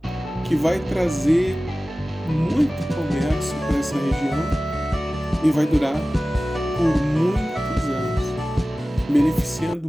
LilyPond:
<<
  \new Staff \with { instrumentName = "Melodica" } { \time 4/4 \key b \minor \tempo 4 = 148 r1 | r2. b'4 | d''8. cis''8. d''8 fis''8 e''4. | d''8 d''4 r4. b'4 |
d''8. cis''8. d''8 fis''8 e''4. | d''8 d''4 r2 r8 | }
  \new Staff \with { instrumentName = "Clean electric guitar" } { \time 4/4 \key b \minor fis'8 a'4 b'4 d''4 fis'8 | g'8 a'4 b'4 d''4 g'8 | fis'8 a'4 b'4 d''4 fis'8 | fis'8 a'4 b'4 d''4 fis'8 |
fis'8 a'4 b'4 d''4 fis'8 | fis'8 a'4 b'4 b'4 a'8 | }
  \new Staff \with { instrumentName = "Overdriven electric guitar" } { \time 4/4 \key b \minor <b, fis b d'>8 <fis b d'>8 <b, fis b d'>8 <fis b d'>8 <b, fis b d'>8 <fis b d'>8 <b, fis b d'>8 <fis b d'>8 | <g, d g b d'>8 <g b d'>8 <d g b d'>8 <g b d'>8 <g, d g b d'>8 <g b d'>8 <d g b d'>8 <g b d'>8 | <d fis a d'>8 <fis a d'>8 <d fis a d'>8 <fis a d'>8 <d fis a d'>8 <fis a d'>8 <d fis a d'>8 <fis a d'>8 | <d fis a d'>8 <fis a d'>8 <d fis a d'>8 <fis a d'>8 <d fis a d'>8 <fis a d'>8 <d fis a d'>8 <fis a d'>8 |
<b, fis a d'>8 <fis a d'>8 <b, fis a d'>8 <fis a d'>8 <b, fis a d'>8 <fis a d'>8 <b, fis a d'>8 <fis a d'>8 | <b, fis a d'>8 <fis a d'>8 <b, fis a d'>8 <fis a d'>8 <b, fis a d'>8 <fis a d'>8 <b, fis a d'>8 <fis a d'>8 | }
  \new Staff \with { instrumentName = "Picked electric bass" } { \clef bass \time 4/4 \key b \minor b,,8 r16 b,,16 b,,8 d,8 b,,8 a,,8 b,,8 fis,,8 | g,,8 r16 g,,16 g,,8 b,,8 g,,8 fis,,8 g,,8 cis,8 | d,8 d,8 d,8 d8. r16 d,8 d,8 cis,8 | d,8 d,8 d,8 d8. r16 d,8 d,8 b,,8~ |
b,,8 b,,8 b,,8 b,8. r16 b,,8 b,,8 a,,8 | b,,8 b,,8 b,,8 b,8. r16 b,,8 b,,8 a,,8 | }
  \new DrumStaff \with { instrumentName = "Drums" } \drummode { \time 4/4 r4 r4 r4 r4 | r4 r4 sn16 sn8 sn16 sn8 sn16 sn16 | <cymc bd>8 hho8 <hh bd sn>8 hho8 <hh bd>8 hho8 <hh bd sn>8 hho8 | <hh bd>8 hho8 <hh bd sn>8 hho8 <hh bd>8 hho8 <hh bd sn>8 <hho bd>8 |
hh8 hho8 <hh bd sn>8 hho8 <hh bd>8 hho8 <hh bd sn>8 hho8 | <hh bd>8 hho8 <hh bd sn>8 hho8 <hh bd>8 hho8 <hh bd sn>8 hho8 | }
>>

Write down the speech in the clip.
que vai trazer muito comércio para essa região e vai durar por muitos anos, beneficiando